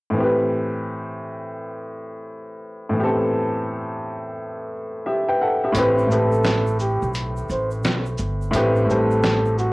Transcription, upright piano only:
0.10 A2 E3
0.17 C4 G4
0.24 B4
2.89 A2 E3
2.96 B3 G4
3.03 C4 A4
5.06 G4 E5
5.28 B4 G5
5.41 A4 F#5
5.64 G4 E5
5.72 A2 A3 C4
5.78 G4 B4
6.07 A2 A3 C4
6.12 G4 B4
8.51 A2 A3 C4
8.56 G4 B4
8.85 A2 A3 C4
8.90 G3 C5

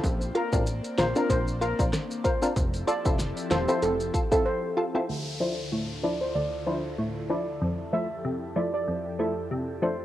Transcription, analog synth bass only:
0.04 A#1
0.53 A1
0.98 A#1
1.30 A#1
1.79 A#1
2.56 F1
3.05 F1
3.51 E1
3.83 F1

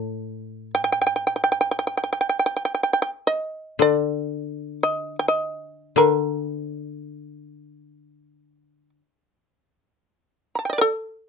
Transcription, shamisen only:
Already playing: A5
0.75 G5
0.84 G5
0.92 G5
1.01 G5
1.07 G5
1.16 G5
1.27 G5
1.36 G5
1.44 G5
1.52 G5
1.61 G5
1.71 G5
1.79 G5
1.87 G5
1.97 G5
2.04 G5
2.13 G5
2.21 G5
2.29 G5
2.39 G5
2.46 G5
2.56 G5
2.65 G5
2.75 G5
2.83 G5
2.93 G5
3.02 G5
3.27 D#5
3.82 D5
4.83 D#5
5.19 G5
5.28 D#5
5.98 A#4
6.42 B4
6.59 C5
6.75 C#5
6.92 D5
10.55 A5 A#5
10.65 G5
10.70 D5 D#5
10.78 A4 A#4

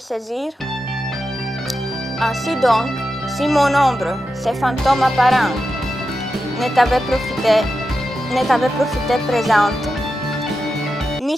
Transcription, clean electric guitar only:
0.61 C3
0.88 G4
1.13 G3
1.39 G4
1.66 C4
1.92 E3
2.18 C4
2.44 G4
2.70 C3
2.96 G4
3.22 G3
3.49 G4
3.75 C4
4.01 E3
4.27 C4
4.52 C3
4.78 C3 E3 G3
5.04 C3 E3
5.31 C3 E3 G3
5.56 C3 E3
5.82 C3 E3
6.08 C3 E3
6.33 C3 E3 G3
6.60 C3 E3
6.86 C3 E3 G3
7.13 C3 E3
7.38 C3 E3 G3
7.64 C3 E3
7.90 C3 E3
8.16 C3 E3
8.41 C3 E3 G3
8.68 D3 A3 D4
8.94 D3 A3 D4
9.20 D3 A3
9.45 D3 A3 D4
9.70 D3 A3
9.96 D3 A3
10.22 D3 A3
10.48 D3 A3 D4
10.75 D3 A3
11.00 D3 A3 D4

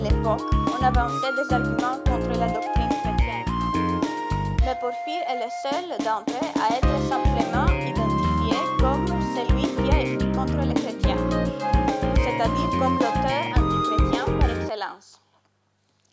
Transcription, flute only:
0.12 A#5
0.40 C#6
0.89 D6
0.97 D#6
1.25 F6
1.51 F6
2.38 F5
2.66 G#5
3.21 A#5
3.49 C6
4.04 A#5
4.61 F5
7.13 G#5
7.41 G5
7.69 A#5
7.97 C6
8.54 C#6
8.82 A#5
9.10 A#5
11.62 G#5
11.90 G5
12.18 A#5
12.47 C6
13.03 G#5
13.30 A#5
13.58 D#6

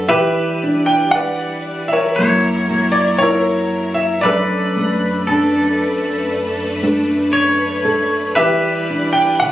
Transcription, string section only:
0.09 G3 E4 D5
2.15 F#3 A#4
4.24 F#2 A3 D4 B4
8.35 G3 E4 D5

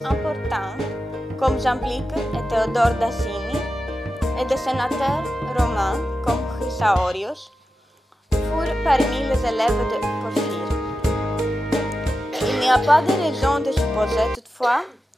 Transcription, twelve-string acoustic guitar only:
0.09 G#3 C4 D#4 A#4
0.44 C4 D#4 A#4
0.78 G#3 C4 D#4 A#4
1.13 C4 D#4 A#4
1.47 G#3 C4 D#4 A#4
1.81 C4 D#4 A#4
2.16 G#3 C4 D#4 A#4
2.50 C4 D#4 A#4
2.85 C3 G3 A#3 D#4 A#4
3.19 A#3 D#4 A#4
3.53 G3 A#3 D#4 A#4
3.87 A#3 D#4 A#4
4.21 C3 G3 A#3 D#4 A#4
4.55 A#3 D#4 A#4
4.90 G3 A#3 D#4 A#4
5.24 A#3 D#4 A#4
5.58 C3 G3 A#3 D#4 A#4
5.92 A#3 D#4 A#4
6.27 G3 A#3 D#4 A#4
6.60 A#3 D#4 A#4
8.31 G#3 C4 D#4 A#4
8.65 C4 D#4 A#4
9.00 G#3 C4 D#4 A#4
9.33 C4 D#4 A#4
9.68 G#3 C4 D#4 A#4
10.02 C4 D#4 A#4
10.36 G#3 C4 D#4 A#4
10.70 C4 D#4 A#4
11.04 G#3 C4 D#4 A#4
11.38 C4 D#4 A#4
11.72 G#3 C4 D#4 A#4
12.05 C4 D#4 A#4
12.39 G#3 C4 D#4 A#4
12.74 C4 D#4 A#4
13.08 G#3 C4 D#4 A#4
13.42 C4 D#4 A#4
13.76 C3 G3 A#3 D#4 A#4
14.10 A#3 D#4 A#4

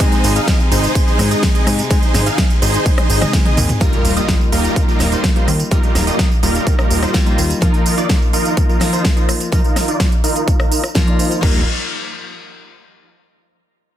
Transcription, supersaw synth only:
0.00 D#4 G#4 C5
0.36 D#4 G#4 F5
0.72 D#4 G#4 C5
1.07 D#4 G#4 C5
1.31 D#4 G#4 D#5
1.55 D#4 G#4 D#5
1.91 D#4 G#4 C5
2.26 D#4 G#4 F5
2.62 D#4 G#4 C5
2.98 D#4 G#4 C5
3.21 D#4 G#4 D#5
3.45 D#4 G#4 D#5
3.81 G3 A#3 D#4 F4 A#4
4.17 G3 A#3 D#4 F4 D#5
4.52 G3 A#3 D#4 F4 A#4
4.88 G3 A#3 D#4 F4 A#4
5.12 G3 A#3 D#4 F4 C5
5.36 G3 A#3 D#4 F4 C5
5.71 G3 A#3 D#4 F4 A#4
6.07 G3 A#3 D#4 F4 D#5
6.43 G3 A#3 D#4 F4 A#4
6.79 G3 A#3 D#4 F4 A#4
7.02 G3 A#3 D#4 F4 C5
7.26 G3 A#3 D#4 F4 C5
7.62 D#4 F4 A#4
7.98 D#4 F4 D5
8.33 D#4 F4 A#4
8.69 D#4 F4 A#4
8.93 D#4 F4 C5
9.17 D#4 F4 C5
9.52 D#4 F4 A#4
9.88 D#4 F4 D5
10.24 D#4 F4 A#4
10.59 D#4 F4 A#4
11.07 D#4 F4 D5
11.19 D#4 F4 C5
11.43 G3 A#3 D#4 F4 A#4

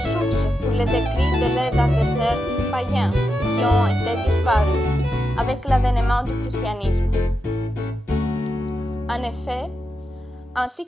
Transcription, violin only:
0.05 E5
0.21 C#5
0.87 A5
1.05 G5
1.17 B5
1.33 A5
1.62 G5
1.73 F#5
1.90 E5
2.02 F#5
2.16 D5
3.13 B4
3.29 C#5
3.42 D5
3.58 E5
3.90 F#5
4.16 G5
4.28 B4
4.47 C#5
4.58 D5
4.74 A4
5.03 B4

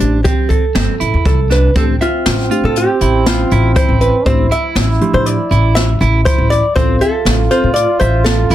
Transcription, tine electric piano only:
0.00 A3 D4 G4
1.75 A3 D4 G4
2.51 A3 D4 G4
4.25 A3 D4 G4
5.01 A3 D4 G4
6.75 C4 F4 A4
7.51 C4 F4 A4

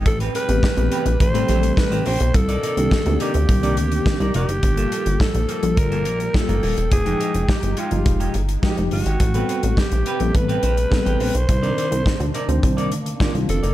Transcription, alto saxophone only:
0.07 A4
0.36 B4
1.21 C5
1.79 B4
2.07 C5
2.35 A4
3.21 G4
4.36 G4
5.21 A4
5.78 A#4
6.35 A4
6.92 G#4
7.49 G4
7.78 F4
8.93 F#4
9.78 G4
10.36 B4
11.36 C5
13.50 A4

